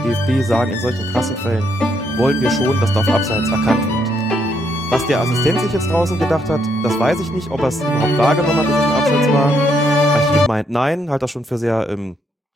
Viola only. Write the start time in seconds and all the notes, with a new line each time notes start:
Already playing: D4
0.53 A#3
1.16 C4
1.80 A#3
2.45 A#3
3.07 B3
3.69 B3
4.31 E4
4.93 E4
5.55 D4
6.20 D4
6.89 E4
7.58 E4
7.80 D4
8.02 F#4
8.24 D4
8.46 E4
8.67 D4
9.08 B3
9.28 A3
9.49 C#4
9.70 D4
10.33 D4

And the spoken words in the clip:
DFB sagen, in solchen krassen Fällen wollen wir schon, dass da auf Abseits erkannt wird. Was der Assistent sich jetzt draußen gedacht hat, das weiß ich nicht, ob er es überhaupt wahrgenommen hat, dass es ein Abseits war. Archin meint nein, halt das schon für sehr, ähm,